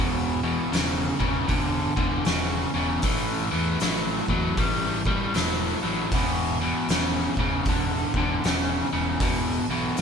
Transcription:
Already playing: E1 E2 B2
0.43 E2 B2
0.72 E1 E2 C#3, snare, open hi-hat
1.19 E1 E2 C#3, kick
1.48 E1 E2 D3, kick, open hi-hat
1.97 E1 E2 D3, kick
2.25 E1 E2 C#3, snare, open hi-hat
2.74 E1 E2 C#3
3.02 A1 A2 E3, kick, open hi-hat
3.51 E2 A2 E3
3.80 A1 A2 F#3, snare, open hi-hat
4.28 E2 A2 F#3, kick
4.57 A1 A2 G3, kick, open hi-hat
5.06 A2 G3, kick
5.34 E1 A2 F#3, snare, open hi-hat
5.83 A1 A2 F#3
6.11 E1 E2 B2, kick, open hi-hat
6.61 E2 B2
6.89 E1 E2 C#3, snare, open hi-hat
7.37 E1 E2 C#3, kick
7.65 E1 E2 D3, kick, open hi-hat
8.14 E1 E2 D3, kick
8.44 E1 E2 C#3, snare, open hi-hat
8.93 E1 E2 C#3
9.20 E1 E2 B2, kick, open hi-hat
9.68 B1 E2 B2
9.97 snare, open hi-hat

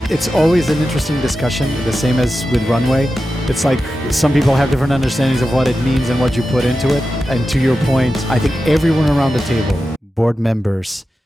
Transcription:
0.05 A1 A2 E3 A3 C5, kick, crash
0.36 A1 A2 E3 C5, open hi-hat
0.68 A1 A2 E3, snare, open hi-hat
0.99 A1 A2 E3 A3 D5, kick, open hi-hat
1.29 A1 A2 E3 E5, kick, open hi-hat
1.61 A1 A2 E3 A3, open hi-hat
1.74 D5
1.92 A1 A2 E3, snare, open hi-hat
2.23 A2 E3 E5, kick, open hi-hat
2.54 A1 A2 E3 A3, kick, open hi-hat
2.85 A1 A2 E3 C5, open hi-hat
3.16 A1 A2 E3 A4, snare, open hi-hat
3.47 E2 A2 E3 A3, kick, open hi-hat
3.78 D#2 D#3 A#3 D#4, kick, open hi-hat
4.09 D#2 D#3 A#3 D#4, kick, open hi-hat
4.40 E1 E2 B2 E3, snare, open hi-hat
4.73 E2 B2, kick, open hi-hat
5.03 A1 A2 E3 A3 C5, kick, open hi-hat
5.34 A1 A2 E3 C5, open hi-hat
5.66 A1 A2 E3, snare, open hi-hat
5.80 B4
5.96 A1 A2 E3 A3 D5, kick, open hi-hat
6.28 A1 A2 E3, kick, open hi-hat
6.59 A1 A2 E3 A3 E5, open hi-hat
6.90 A1 A2 E3, snare, open hi-hat
7.21 A2 E3 C5, kick, open hi-hat
7.51 A1 A2 E3 A3, kick, open hi-hat
7.82 A1 A2 E3 A4, open hi-hat
8.14 A1 A2 E3, snare, open hi-hat
8.45 F#1 A2 E3 A3 C5, kick, open hi-hat
8.76 G1 G2 D3 G3 D5, kick, open hi-hat
9.07 E2 G2 D3 G3, kick, open hi-hat
9.38 D#2 D#3 A#3 D#4, snare, open hi-hat
9.70 D#3 A#3, kick, open hi-hat

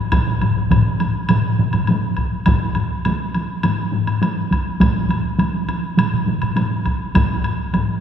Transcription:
0.12 taiko, taiko low-mid, taiko mid, taiko high, high woodblock
0.27 taiko low-mid, taiko mid, taiko high
0.41 taiko low-mid, taiko mid, taiko high, high woodblock
0.56 taiko low-mid, taiko mid, taiko high
0.70 taiko, taiko low-mid, taiko mid, taiko high, high woodblock
0.85 taiko high
1.00 taiko high, high woodblock
1.15 taiko high
1.29 taiko low-mid, taiko mid, taiko high, high woodblock
1.45 taiko high
1.59 taiko low-mid, taiko mid, taiko high
1.73 taiko low-mid, taiko mid, taiko high, high woodblock
1.87 taiko high, high woodblock
2.04 taiko high
2.17 taiko, taiko high, high woodblock
2.32 taiko high
2.46 taiko, taiko low-mid, taiko high, high woodblock
2.61 taiko high
2.75 taiko high, high woodblock
2.91 taiko high
3.05 taiko high, high woodblock
3.21 taiko high
3.34 taiko high, high woodblock
3.50 taiko high
3.63 taiko low-mid, taiko high, high woodblock
3.78 taiko low-mid, taiko high
3.92 taiko low-mid, taiko high
4.07 taiko low-mid, high woodblock
4.22 taiko high, high woodblock
4.37 taiko high
4.51 taiko, taiko high, high woodblock
4.66 taiko high
4.80 taiko, taiko mid, taiko high, high woodblock
4.95 taiko high
5.09 taiko high, high woodblock
5.24 taiko high
5.39 taiko high, high woodblock
5.54 taiko high
5.69 taiko high, high woodblock
5.83 taiko high
5.97 taiko mid, taiko high, high woodblock
6.13 taiko mid, taiko high
6.26 taiko mid, taiko high
6.42 taiko mid, high woodblock
6.56 taiko high, high woodblock
6.71 taiko high
6.85 taiko, taiko high, high woodblock
7.00 taiko high
7.15 taiko, taiko low-mid, taiko high, high woodblock
7.29 taiko high
7.44 high woodblock
7.59 taiko high
7.73 taiko low-mid, taiko high, high woodblock
7.88 taiko high

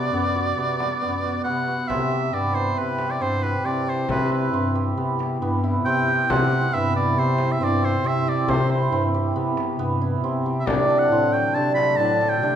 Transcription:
Already playing: B3 F#4 D5
0.13 F#2 B3, frame drum
0.35 F#4
0.56 C3 B3, frame drum
0.79 F#4, frame drum
1.01 F#2 B3
1.24 F#4, frame drum
1.44 C3 B3 F#5
1.68 F#4
1.88 C3 C4 E4 E5, frame drum
2.11 G4, frame drum
2.33 G2 B3 D5, frame drum
2.55 E4 C5
2.77 C3 C4 B4
2.99 G4, frame drum
3.11 D5
3.21 G2 C4 C5
3.43 G4 B4
3.63 C3 C4 D5, frame drum
3.87 G4 C5
4.08 C3 C4 B4, frame drum
4.31 E4 B4, frame drum
4.52 G2 C4, frame drum
4.75 G4
4.96 C3 B3
5.19 G4, frame drum
5.40 G2 B3
5.64 E4, frame drum
5.85 C3 C4 G5, frame drum
6.08 G4
6.29 C3 C4 F#5, frame drum
6.52 G4
6.73 G2 B3 E5, frame drum
6.95 E4 D5
7.17 C3 C4 C5
7.38 G4, frame drum
7.52 E5
7.60 G2 C4 D5
7.83 G4 C5
8.04 C3 C4 E5, frame drum
8.26 G4 D5
8.46 C3 C4 C5, frame drum
8.70 E4 C5
8.91 G2 C4
9.14 G4
9.35 C3 B3
9.57 G4, frame drum
9.79 G2 B3
10.01 E4, frame drum
10.23 C3 C4
10.45 G4, frame drum
10.60 E5
10.66 C3 D3 F#3 A3 D4 D5, frame drum
10.90 A4, frame drum
10.99 F#5
11.10 A2 C4, frame drum
11.33 F#4 G5
11.55 C3 D4 A5
11.75 A4 B5, frame drum
11.97 A2 D4 A5
12.21 A4, frame drum
12.29 G5
12.42 C3 D4, frame drum

